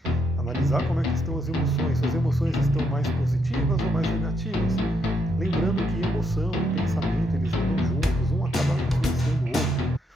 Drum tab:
HH |----------------|----------------|----------------|----------------|
SD |----------------|----------------|----------------|----------------|
BD |----------------|----------------|----------------|----------------|

HH |x---x---x---x---|
SD |----o----o--o---|
BD |o------oo-------|